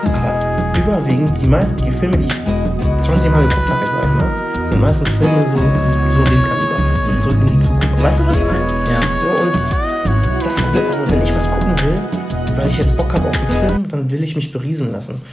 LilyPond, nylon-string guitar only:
\new Staff \with { instrumentName = "Nylon-string guitar" } { \time 4/4 \key e \major \tempo 4 = 87 <gis e' fis' dis''>2.~ <gis e' fis' dis''>8 <gis e' fis' dis''>16 r16 | <b e' fis' dis''>2.~ <b e' fis' dis''>8 <b e' fis' dis''>16 r16 | <b e' fis' dis''>2.~ <b e' fis' dis''>8 <b e' fis' dis''>16 r16 | <b e' gis' dis''>2.~ <b e' gis' dis''>8 <b e' gis' dis''>16 r16 |
<b e' gis' dis''>2.~ <b e' gis' dis''>8 <b e' gis' dis''>16 r16 | }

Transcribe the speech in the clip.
Aber überwiegend, die meisten, die Filme, die ich 20 Mal geguckt habe, jetzt sag ich mal, sind meistens Filme so, so, so dem Kaliber. So zurück in die Zukunft. Weißt du, was ich meine? Ja. So und das also wenn ich was gucken will, weil ich jetzt Bock habe auf einen Film, dann will ich mich berieseln lassen.